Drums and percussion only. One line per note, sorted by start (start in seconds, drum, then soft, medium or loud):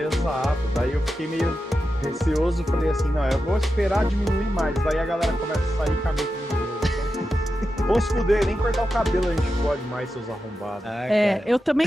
0.12 snare loud
0.12 clap medium
0.12 closed hi-hat soft
0.44 kick loud
0.44 closed hi-hat medium
0.76 kick medium
0.76 closed hi-hat medium
1.07 snare loud
1.07 clap loud
1.07 closed hi-hat medium
1.39 kick medium
1.39 closed hi-hat medium
1.72 kick loud
1.72 closed hi-hat medium
2.04 closed hi-hat medium
2.21 kick loud
2.36 closed hi-hat medium
2.67 closed hi-hat medium
2.99 closed hi-hat medium
3.31 kick medium
3.31 snare medium
3.31 closed hi-hat medium
3.63 snare loud
3.63 clap loud
3.63 closed hi-hat medium
3.95 closed hi-hat medium
4.27 kick loud
4.27 closed hi-hat medium
4.59 closed hi-hat medium
4.76 kick loud
4.91 closed hi-hat medium
5.22 snare loud
5.22 clap loud
5.22 closed hi-hat soft
5.54 kick loud
5.54 closed hi-hat medium
5.86 kick medium
5.86 closed hi-hat medium
6.18 snare loud
6.18 clap loud
6.18 closed hi-hat medium
6.50 kick medium
6.50 closed hi-hat medium
6.82 kick loud
6.82 closed hi-hat medium
7.14 closed hi-hat medium
7.31 kick loud
7.46 closed hi-hat medium
7.78 closed hi-hat medium
7.95 kick loud
8.10 closed hi-hat medium
8.42 kick medium
8.42 snare medium
8.42 closed hi-hat medium
8.74 snare medium
8.74 closed hi-hat medium
8.91 snare medium
9.06 snare medium
9.06 closed hi-hat medium
9.23 snare medium
9.38 kick loud
9.38 floor tom loud
9.38 crash medium